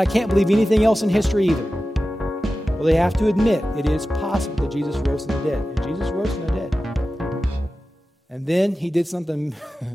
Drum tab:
CC |----------------|----------------|----------------|--------------x-|
SD |----o-------o---|----o-------o---|----o-------o---|----o-----------|
T1 |----------------|----------------|----------------|------------o---|
T2 |----------------|----------------|----------------|-------------o--|
BD |o-----o---o-----|o-----o-o-o-----|o-----o---o-----|o-----o-o-o---o-|

CC |----------------|
SD |----------------|
T1 |----------------|
T2 |----------------|
BD |----------------|